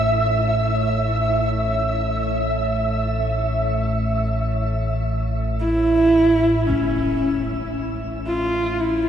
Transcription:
0.00 6.66 A1 medium
0.00 6.67 A2 medium
0.00 9.08 A3 medium
0.00 9.08 C#5 medium
0.00 6.69 E5 medium
0.00 9.08 E5 medium
5.60 6.68 E4 loud
6.67 9.08 A1 medium
6.67 9.08 A2 medium
6.67 7.73 C#4 medium
6.67 impact medium
8.27 8.82 F4 loud
8.80 9.08 E4 loud

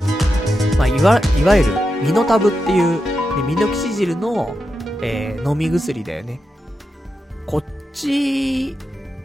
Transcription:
0.00 0.12 G#2 loud
0.00 1.46 G#3 medium
0.00 1.46 B3 medium
0.00 1.46 D#4 medium
0.00 1.46 B5 medium
0.08 0.20 B3 medium
0.08 0.50 D#4 medium
0.08 0.50 G#4 medium
0.08 0.51 B4 loud
0.08 shaker medium
0.21 0.38 G#1 loud
0.21 0.33 B4 loud
0.21 kick loud
0.21 snare medium
0.21 clap loud
0.21 closed hi-hat medium
0.21 shaker medium
0.34 0.46 G#4 medium
0.34 shaker medium
0.47 0.55 G#2 loud
0.47 0.59 D#4 medium
0.47 open hi-hat medium
0.47 shaker medium
0.59 0.68 G#2 loud
0.59 0.72 B3 medium
0.59 1.13 D#4 loud
0.59 1.13 G#4 medium
0.59 1.13 B4 loud
0.59 shaker medium
0.73 0.89 G#1 loud
0.73 0.85 B4 loud
0.73 kick loud
0.73 closed hi-hat medium
0.73 shaker medium
0.85 0.98 G#4 medium
0.85 shaker medium
0.98 1.15 G#2 loud
0.98 1.11 D#4 medium
0.98 open hi-hat medium
0.98 shaker medium
1.11 1.24 B3 medium
1.11 shaker medium
1.24 1.41 G#1 loud
1.24 1.50 D#4 medium
1.24 1.50 G#4 medium
1.24 1.36 B4 medium
1.24 1.50 B4 loud
1.24 kick loud
1.24 snare loud
1.24 clap loud
1.24 closed hi-hat medium
1.24 shaker medium
1.37 shaker medium
1.50 1.67 F#1 loud
1.50 3.81 F#3 medium
1.50 3.81 A#3 medium
1.50 2.24 C#4 loud
1.50 3.81 C#4 medium
1.50 1.62 C#4 medium
1.50 2.24 F#4 medium
1.50 2.24 A#4 loud
1.50 open hi-hat medium
1.50 shaker soft
1.63 1.75 A#3 medium
1.63 shaker medium
1.76 1.88 A#4 loud
1.76 2.16 F#5 loud
1.89 2.01 F#4 medium
2.02 2.14 C#4 medium
2.15 2.27 A#3 medium
2.15 2.28 G#5 medium
2.28 2.40 A#4 loud
2.28 2.64 A#5 loud
2.40 2.94 C#4 medium
2.40 2.94 F#4 medium
2.40 2.53 F#4 medium
2.40 2.94 A#4 medium
2.54 2.66 C#4 medium
2.66 2.79 A#3 medium
2.66 2.78 G#5 medium
2.79 2.92 A#4 loud
2.79 3.19 A#5 loud
2.92 3.05 F#4 medium
3.05 3.48 C#4 medium
3.05 3.18 C#4 medium
3.05 3.48 F#4 medium
3.05 3.48 A#4 medium
3.18 3.30 A#3 medium
3.18 3.31 B5 loud
3.31 3.43 A#4 medium
3.31 3.58 C#6 loud
3.57 3.83 C#4 medium
3.57 3.69 C#4 medium
3.57 3.83 F#4 medium
3.57 3.83 A#4 loud
3.57 5.60 B5 loud
3.70 3.82 A#3 medium
3.83 3.95 A#4 loud
3.96 4.08 G#4 medium
4.09 4.21 B3 medium
4.22 4.34 A#3 medium
4.35 4.47 A#4 medium
4.48 4.60 G#4 medium
4.60 4.73 B3 medium
4.73 4.86 A#3 medium
4.86 4.99 A#4 loud
4.99 5.11 G#4 medium
5.12 5.24 B3 medium
5.25 5.37 A#3 medium
5.38 5.50 A#4 medium
5.64 5.76 B3 medium
5.77 5.89 A#3 medium

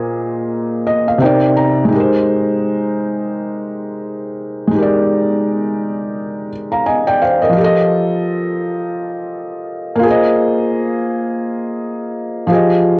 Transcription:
0.00 1.13 A#2 medium
0.00 1.15 A#3 medium
0.00 1.17 G#4 medium
0.00 1.19 C5 medium
0.00 0.85 D#5 medium
0.87 1.06 D#5 medium
1.08 1.20 F5 medium
1.18 1.90 C3 medium
1.18 1.91 C4 medium
1.18 1.87 D#4 medium
1.18 1.54 G5 medium
1.23 1.93 A#4 medium
1.23 1.94 D5 medium
1.57 1.89 A#5 medium
1.85 4.66 G#3 medium
1.85 4.68 D#4 medium
1.92 4.70 G4 medium
1.92 4.72 A#4 medium
2.00 4.74 C5 medium
4.68 7.49 G#3 medium
4.68 7.51 D#4 medium
4.75 7.53 G4 medium
4.75 6.49 A#4 medium
4.83 6.51 D5 medium
6.72 6.85 F5 soft
6.72 6.85 A#5 medium
6.86 7.06 D#5 medium
6.86 7.06 G#5 medium
7.07 7.21 D5 medium
7.07 7.20 G5 medium
7.22 7.41 C5 medium
7.22 7.41 F5 medium
7.42 7.76 A#4 medium
7.42 7.63 D#5 medium
7.49 9.96 F3 medium
7.49 9.97 F4 medium
7.57 9.99 G4 medium
7.57 10.01 A4 medium
7.64 10.03 D#5 medium
9.95 12.42 A#3 medium
9.95 12.44 F4 medium
10.03 12.46 G#4 medium
10.07 12.48 C5 medium
10.07 12.50 D#5 medium
12.47 12.99 F3 medium
12.47 12.99 F4 medium
12.47 12.99 G4 medium
12.52 12.99 G#4 medium
12.52 12.99 D#5 medium

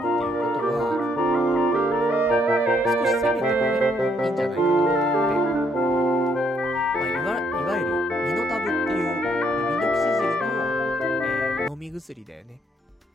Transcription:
0.01 0.54 A#2 medium
0.01 0.60 D4 medium
0.01 0.16 F4 medium
0.01 0.25 F5 soft
0.01 0.22 A#5 medium
0.20 0.44 D5 soft
0.20 0.41 D6 soft
0.33 0.42 A#4 medium
0.40 0.61 A4 medium
0.40 0.61 F5 soft
0.40 0.61 A#5 soft
0.59 1.10 A#2 medium
0.59 1.16 A#3 medium
0.59 0.70 G4 medium
0.59 0.78 D5 soft
0.59 0.77 D6 soft
0.78 0.84 F4 medium
0.78 1.01 F5 soft
0.78 0.99 A#5 soft
0.91 0.95 D#4 medium
0.97 1.17 D4 medium
0.97 1.17 D5 soft
0.97 1.15 D6 soft
1.16 1.66 D3 medium
1.16 1.72 C4 medium
1.16 1.73 F4 medium
1.16 1.36 D5 medium
1.16 1.37 A#5 medium
1.35 1.58 F5 soft
1.35 1.55 D6 soft
1.54 1.77 D5 medium
1.54 1.73 A#5 soft
1.72 2.22 D3 medium
1.72 2.82 A#3 medium
1.72 1.93 G4 medium
1.72 1.93 F5 medium
1.72 1.89 D6 medium
1.90 2.03 A4 medium
1.90 2.14 D5 medium
1.90 2.11 A#5 soft
2.02 2.12 A#4 medium
2.09 2.31 D#5 medium
2.09 2.30 F5 medium
2.09 2.28 D6 medium
2.28 2.38 A#2 medium
2.28 2.49 D5 medium
2.28 2.39 G5 medium
2.28 2.34 A#5 medium
2.48 2.56 A#2 medium
2.48 2.59 E5 medium
2.48 2.58 G5 medium
2.48 2.54 A#5 medium
2.57 2.68 D5 medium
2.65 2.75 A#2 medium
2.65 2.87 C5 medium
2.65 2.77 G5 medium
2.65 2.71 A#5 medium
2.85 2.93 A#2 medium
2.85 3.41 A#3 medium
2.85 3.06 D5 medium
2.85 2.95 G5 medium
2.85 2.91 A#5 medium
3.04 3.13 A#2 medium
3.04 3.13 C5 loud
3.04 3.14 G5 medium
3.04 3.10 A#5 medium
3.13 3.18 A#4 medium
3.23 3.31 A#2 medium
3.23 3.32 D5 medium
3.23 3.33 G5 medium
3.23 3.29 A#5 medium
3.41 3.50 C3 medium
3.41 4.00 A3 medium
3.41 3.80 C5 loud
3.41 3.52 E5 medium
3.41 3.47 G5 medium
3.60 3.69 C3 medium
3.60 3.71 E5 medium
3.60 3.66 G5 medium
3.80 3.89 C3 medium
3.80 3.89 C5 medium
3.80 3.89 E5 medium
3.80 3.86 G5 medium
3.99 4.07 C3 medium
3.99 4.56 G3 medium
3.99 4.08 E5 medium
3.99 4.06 G5 medium
4.17 4.27 C3 medium
4.17 4.27 E5 medium
4.17 4.23 G5 medium
4.37 4.46 C3 medium
4.37 4.46 E5 medium
4.37 4.43 G5 medium
4.56 5.76 D3 medium
4.56 4.94 F3 medium
4.56 4.88 F4 medium
4.56 5.71 F5 medium
4.56 5.43 A5 medium
4.86 4.97 A#4 medium
4.96 5.16 A4 medium
5.14 5.76 A3 medium
5.14 5.34 G4 medium
5.35 5.47 F4 medium
5.45 5.54 E4 medium
5.54 5.63 D4 medium
5.73 6.34 C3 medium
5.73 6.65 C4 medium
5.73 6.33 F4 medium
5.73 6.34 F5 medium
5.73 6.33 A5 medium
6.33 6.74 C3 medium
6.33 6.54 C5 medium
6.33 6.65 G5 medium
6.57 6.97 G4 medium
6.63 6.73 C6 medium
6.74 6.93 A#5 soft
6.94 7.46 F2 soft
6.94 8.63 F4 medium
6.94 7.04 F4 soft
6.94 7.17 A4 medium
6.94 7.00 A5 soft
7.12 7.24 F4 soft
7.12 7.53 C5 medium
7.12 7.18 A5 soft
7.34 7.43 F4 soft
7.34 7.40 A5 soft
7.52 8.04 F2 soft
7.52 7.62 F4 soft
7.52 7.74 D5 medium
7.52 7.58 A5 soft
7.72 7.81 F4 soft
7.72 8.09 C5 medium
7.72 7.78 A5 soft
7.91 8.00 F4 soft
7.91 7.97 A5 soft
8.10 8.60 F2 medium
8.10 8.19 D#4 soft
8.10 8.68 A4 medium
8.10 8.17 F5 soft
8.30 8.39 D#4 soft
8.30 8.36 F5 soft
8.49 8.57 D#4 soft
8.49 8.55 F5 soft
8.66 9.17 F2 medium
8.66 9.27 D#4 medium
8.66 8.76 D#4 soft
8.66 8.85 C5 medium
8.66 8.73 F5 soft
8.86 8.96 D#4 soft
8.86 9.24 A4 medium
8.86 8.92 F5 soft
9.05 9.14 D#4 medium
9.05 9.11 F5 soft
9.23 9.74 A#2 medium
9.23 9.33 D4 medium
9.23 9.84 D4 medium
9.23 9.44 A#4 medium
9.23 9.30 F5 medium
9.42 9.53 D4 soft
9.42 9.80 D5 medium
9.42 9.50 F5 soft
9.61 9.72 D4 soft
9.61 9.67 F5 medium
9.79 10.33 A#2 medium
9.79 9.91 D4 medium
9.79 10.40 G4 medium
9.79 10.21 E5 medium
9.79 9.86 G5 medium
9.99 10.10 D4 medium
9.99 10.05 G5 soft
10.19 10.30 D4 soft
10.19 10.42 D5 medium
10.19 10.26 G5 soft
10.40 10.92 C3 medium
10.40 10.50 A3 medium
10.40 11.27 A4 medium
10.40 11.00 C5 medium
10.40 10.46 F5 medium
10.57 10.70 A3 soft
10.57 10.63 F5 soft
10.79 10.89 A3 soft
10.79 10.85 F5 soft
10.99 11.52 C3 medium
10.99 11.22 E4 medium
10.99 11.19 C5 medium
10.99 11.05 E5 soft
11.18 11.42 D4 medium
11.18 11.60 G4 medium
11.18 11.24 E5 soft
11.40 11.59 C4 soft
11.40 11.46 E5 soft
11.58 11.68 F2 medium
11.58 11.68 A3 soft
11.58 11.68 A4 medium
11.58 11.65 F5 soft

